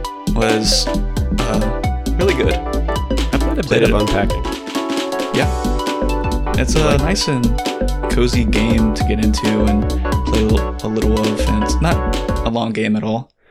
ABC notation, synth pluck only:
X:1
M:4/4
L:1/16
Q:"Swing 16ths" 1/4=134
K:Glyd
V:1 name="Synth pluck"
b2 z f3 z8 z2 | f2 z b b z f4 b b z4 | z3 b2 z b b z8 | f2 z b b z a a z8 |
b2 z f3 z8 z2 | f2 z b b z f4 b b z4 | z3 b2 z b b z8 |]